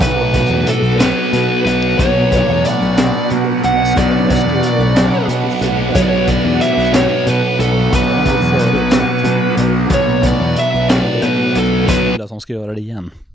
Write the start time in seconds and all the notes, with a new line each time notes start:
Already playing: F#3 B3 D4 B4 F#5
0.00 B1 B2 F#3 B3 B4, kick, closed hi-hat, shaker
0.34 F#3 B3, kick, closed hi-hat, shaker
0.49 E2
0.67 A4, closed hi-hat
0.82 B1, shaker
0.99 B2 F#3 B3 B4, snare, closed hi-hat, shaker
1.33 B2 F#3 B3, closed hi-hat
1.64 B1 B3 B4, closed hi-hat
1.69 F#3
1.98 B1 B2 F#3 B3 C#5, kick, closed hi-hat, shaker
2.32 F#3 B3, kick, closed hi-hat, shaker
2.49 E2
2.65 D5, closed hi-hat
2.82 B1, shaker
2.97 B2 F#3 B3, snare, closed hi-hat, shaker
3.30 B2 F#3 B3, closed hi-hat
3.62 B1 F#3 B3 F#5, closed hi-hat
3.96 B1 B2 F#3 B3 D5, kick, closed hi-hat, shaker
4.29 F#3 B3, kick, closed hi-hat
4.45 E2
4.63 closed hi-hat
4.78 B1, shaker
4.95 B2 F#3 B3, snare, closed hi-hat, shaker
5.13 shaker
5.28 B2 F#3 B3, closed hi-hat
5.61 B1 F#3 B3, closed hi-hat, shaker
5.95 B1 B2 F#3 B3 C#5, kick, closed hi-hat, shaker
6.03 D5
6.09 C#5
6.28 F#3 B3 D5, kick, closed hi-hat, shaker
6.45 E2
6.61 E5, closed hi-hat
6.77 B1, shaker
6.94 B2 F#3 B3 C#5, snare, closed hi-hat, shaker
7.27 B2 F#3 B3 B4, closed hi-hat
7.59 B1 F#3 B3 A4, closed hi-hat
7.92 B1 B2 F#3 B3 B4, kick, closed hi-hat, shaker
8.26 F#3 B3, kick, closed hi-hat, shaker
8.41 E2
8.59 closed hi-hat
8.74 B1, shaker
8.91 B2 F#3 B3, snare, closed hi-hat, shaker
9.24 B2 F#3 B3, closed hi-hat
9.57 B1 F#3 B3, closed hi-hat
9.89 B1 B2 F#3 B3, kick, closed hi-hat, shaker
9.94 C#5
10.22 F#3 B3, kick, closed hi-hat, shaker
10.27 D5
10.40 E2
10.56 E5, closed hi-hat
10.74 B1, shaker
10.89 B2 F#3 B3 D5, snare, closed hi-hat, shaker
11.21 B2 F#3 B3 B4, closed hi-hat
11.55 B1 F#3 B3 A4, closed hi-hat
11.87 B1 B2 F#3 B3 B4, kick, closed hi-hat, shaker